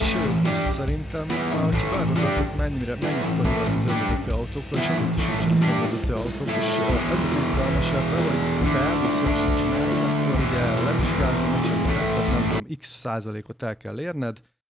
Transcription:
0.02 distorted electric guitar A2 E3 A3, kick, crash
0.24 distorted electric guitar A2 E3, ride
0.44 distorted electric guitar G3 D4 G4, snare, ride
0.66 kick, ride
0.88 kick, ride
1.10 ride
1.30 distorted electric guitar E3 B3 E4, snare, ride
1.52 distorted electric guitar A2 E3, ride
1.73 distorted electric guitar A2 E3 A3, kick, ride
1.94 distorted electric guitar A2 E3, ride
2.16 distorted electric guitar G3 D4 G4, snare, ride
2.37 kick, ride
2.59 kick, ride
2.80 ride
3.02 distorted electric guitar E3 B3 E4, snare, ride
3.24 distorted electric guitar A2 E3, ride
3.44 distorted electric guitar A2 E3 A3, kick, ride
3.66 distorted electric guitar A2 E3, ride
3.88 distorted electric guitar G3 D4 G4, snare, ride
4.08 kick, ride
4.30 kick, ride
4.52 ride
4.74 distorted electric guitar E3 B3 E4, snare, ride
4.95 distorted electric guitar A2 E3, ride
5.17 distorted electric guitar A2 E3 A3, kick, snare
5.29 snare
5.39 distorted electric guitar A2 E3
5.50 snare
5.61 distorted electric guitar G3 D4 G4, snare
5.83 snare
5.93 snare
6.04 kick
6.15 snare
6.25 snare
6.46 distorted electric guitar A3 E4 A4, snare
6.57 snare
6.68 snare
6.79 snare
6.89 distorted electric guitar E2 B2, kick, crash
6.95 distorted electric guitar E3
7.32 snare, crash
7.54 distorted electric guitar B2 E3, kick
7.58 distorted electric guitar E2
7.74 kick, crash
8.18 snare, crash
8.61 distorted electric guitar D3 A3, kick, crash
8.66 distorted electric guitar D4
9.04 snare, crash
9.26 distorted electric guitar A3 D4, kick
9.31 distorted electric guitar D3
9.48 kick, crash
9.92 snare, crash
10.34 distorted electric guitar E2 B2, kick, crash
10.39 distorted electric guitar E3
10.77 snare, crash
10.98 distorted electric guitar B2 E3, kick
11.02 distorted electric guitar E2
11.20 kick, crash
11.64 snare, crash
11.85 distorted electric guitar A2 E3 A3, kick
12.08 crash
12.28 kick
12.50 distorted electric guitar A2 E3, snare, crash
12.55 distorted electric guitar A3

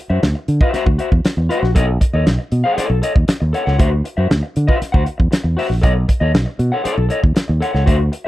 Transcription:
0.10 fingered electric bass F#2, clean electric guitar F#4 C5 E5
0.23 fingered electric bass D2, muted clean electric guitar stroke, snare, closed hi-hat
0.35 muted clean electric guitar stroke
0.48 fingered electric bass D3, closed hi-hat
0.61 clean electric guitar F#4 C5 E5, kick
0.73 clean electric guitar F#4 C5 E5, muted fingered electric bass stroke, snare, closed hi-hat
0.86 fingered electric bass D2, muted clean electric guitar stroke, kick
0.98 clean electric guitar F#4 C5 E5, closed hi-hat
1.12 fingered electric bass E2, kick
1.25 muted fingered electric bass stroke, muted clean electric guitar stroke, snare, closed hi-hat
1.37 fingered electric bass E2, muted clean electric guitar stroke
1.49 clean electric guitar F#4 C5 E5, closed hi-hat
1.63 fingered electric bass A#1, muted clean electric guitar stroke, snare
1.75 fingered electric bass B1, clean electric guitar A4 C#5 D#5, kick, closed hi-hat
1.88 muted clean electric guitar stroke
2.01 muted clean electric guitar stroke, kick, closed hi-hat
2.13 fingered electric bass D#2, clean electric guitar A4 C#5 D#5
2.26 fingered electric bass B1, muted clean electric guitar stroke, snare, closed hi-hat
2.39 muted clean electric guitar stroke
2.52 fingered electric bass B2, closed hi-hat
2.64 clean electric guitar A4 C#5 F#5
2.77 clean electric guitar A4 C#5 D#5, muted fingered electric bass stroke, snare, closed hi-hat
2.90 fingered electric bass B1, muted clean electric guitar stroke
3.02 clean electric guitar A4 C#5 D#5, closed hi-hat
3.15 fingered electric bass D#2, muted clean electric guitar stroke, kick
3.28 muted clean electric guitar stroke, muted fingered electric bass stroke, snare, closed hi-hat
3.40 fingered electric bass D#2, muted clean electric guitar stroke
3.53 clean electric guitar A4 C#5 F#5, closed hi-hat
3.66 fingered electric bass C#2, clean electric guitar A4 C#5 F#5, snare
3.78 fingered electric bass D2, clean electric guitar F#4 C5 E5, kick, closed hi-hat
3.91 muted clean electric guitar stroke
4.04 muted clean electric guitar stroke, closed hi-hat
4.17 fingered electric bass F#2, clean electric guitar F#4 C5 E5
4.30 fingered electric bass D2, muted clean electric guitar stroke, snare, closed hi-hat
4.43 muted clean electric guitar stroke
4.56 fingered electric bass D3, closed hi-hat
4.67 clean electric guitar F#4 C5 E5, kick
4.80 muted clean electric guitar stroke, muted fingered electric bass stroke, snare, closed hi-hat
4.92 fingered electric bass D2, clean electric guitar F#4 C5 F#5, kick
5.06 muted clean electric guitar stroke, closed hi-hat
5.18 fingered electric bass E2, muted clean electric guitar stroke, kick
5.31 muted clean electric guitar stroke, muted fingered electric bass stroke, snare, closed hi-hat
5.44 fingered electric bass E2, muted clean electric guitar stroke
5.57 clean electric guitar F#4 C5 E5, open hi-hat
5.69 fingered electric bass A#1, muted clean electric guitar stroke, snare
5.82 fingered electric bass B1, clean electric guitar A4 C#5 D#5, kick, closed hi-hat
5.95 muted clean electric guitar stroke
6.08 muted clean electric guitar stroke, kick, closed hi-hat
6.20 fingered electric bass D#2, clean electric guitar A4 C#5 D#5
6.34 fingered electric bass B1, muted clean electric guitar stroke, snare, closed hi-hat
6.46 muted clean electric guitar stroke
6.59 fingered electric bass B2, closed hi-hat
6.72 clean electric guitar A4 C#5 F#5
6.84 clean electric guitar A4 C#5 D#5, muted fingered electric bass stroke, snare, closed hi-hat
6.97 fingered electric bass B1, muted clean electric guitar stroke
7.09 clean electric guitar A4 C#5 D#5, closed hi-hat
7.23 fingered electric bass D#2, muted clean electric guitar stroke, kick
7.35 muted clean electric guitar stroke, muted fingered electric bass stroke, snare, closed hi-hat
7.48 fingered electric bass D#2, muted clean electric guitar stroke
7.61 clean electric guitar A4 C#5 F#5, closed hi-hat
7.73 fingered electric bass C#2, clean electric guitar A4 C#5 F#5, snare
7.86 fingered electric bass D2, clean electric guitar F#4 C5 E5, kick, closed hi-hat
7.99 muted clean electric guitar stroke
8.12 muted clean electric guitar stroke, closed hi-hat

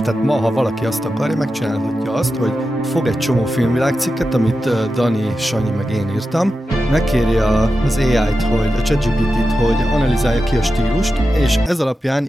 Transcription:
Already playing: cello section A2, analog synth pad A3 E4 A4 C#5, french horn section E4, grand piano A4
0.00 synth arpeggio sound A3
0.54 synth arpeggio sound A4
0.80 synth arpeggio sound C#4, french horn section D4
1.09 synth arpeggio sound A3, french horn section C#4
1.39 synth arpeggio sound C#4
1.66 synth arpeggio sound A4
2.22 cello section C3, synth arpeggio sound C3, french horn section C4, analog synth pad C4 E4 G4 C5
2.50 french horn section D4
2.79 synth arpeggio sound C4
3.07 synth arpeggio sound E3
3.34 synth arpeggio sound C3, french horn section E4, grand piano C5
3.63 synth arpeggio sound E3
3.91 synth arpeggio sound C4
4.47 synth arpeggio sound C3, french horn section C4
5.03 synth arpeggio sound C4
5.31 synth arpeggio sound E3
5.59 synth arpeggio sound C3
5.87 synth arpeggio sound E3
6.15 synth arpeggio sound C4
6.70 sub bass D1, cello section D2, synth arpeggio sound D3, viola section A3 F4, analog synth pad A3 D4 F4 D5, violin section D5
6.99 synth arpeggio sound F3, grand piano C5
7.55 synth arpeggio sound F3
7.82 synth arpeggio sound D3, violin section F5
8.11 synth arpeggio sound D4
8.39 synth arpeggio sound F3, grand piano F5
8.95 synth arpeggio sound D3, violin section A5
9.23 synth arpeggio sound F3
9.79 synth arpeggio sound F3
10.07 synth arpeggio sound D3, violin section G5
10.35 synth arpeggio sound D4
10.63 synth arpeggio sound F3, violin section F5
11.19 sub bass A1, cello section A2, synth arpeggio sound A3, analog synth pad A3 C4 E4 A4, viola section C4 A4, violin section E5
11.47 synth arpeggio sound C4

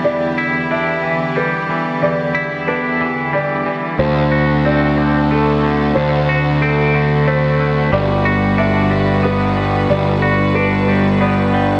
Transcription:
Already playing: string section D3 B3 E4 G4, clean electric guitar E3 G3 D4 E4
0.04 clean electric guitar E2, felt piano D5
0.38 clean electric guitar E4
0.71 clean electric guitar D4, felt piano E5
1.04 clean electric guitar E3
1.36 clean electric guitar G3, felt piano B4
1.69 clean electric guitar E3
2.02 clean electric guitar E2, felt piano D5
2.35 clean electric guitar E4
2.67 clean electric guitar D4, felt piano B4
3.01 clean electric guitar E3
3.33 clean electric guitar G3, felt piano D5
3.66 clean electric guitar E3
3.98 picked electric bass D2, clean electric guitar D3, string section C4 F#4 A4, felt piano C5
4.32 clean electric guitar F#4
4.65 clean electric guitar C4, felt piano D5
4.98 clean electric guitar D3
5.31 clean electric guitar A3, felt piano A4
5.64 clean electric guitar D3
5.95 picked electric bass D2, clean electric guitar D3, felt piano C5
6.29 clean electric guitar F#4
6.61 clean electric guitar C4, felt piano A4
6.95 clean electric guitar D3
7.27 clean electric guitar A3, felt piano C5
7.60 clean electric guitar D3
7.90 picked electric bass G1, string section D3 G3 B4, clean electric guitar G3, felt piano D5
8.25 clean electric guitar F#4
8.58 clean electric guitar D4, felt piano E5
8.91 clean electric guitar G3
9.23 clean electric guitar B3, felt piano B4
9.57 clean electric guitar G3
9.89 picked electric bass G1, clean electric guitar G3, felt piano D5
10.22 clean electric guitar F#4
10.54 clean electric guitar D4, felt piano B4
10.88 clean electric guitar G3
11.20 clean electric guitar B3, felt piano D5
11.54 clean electric guitar G3

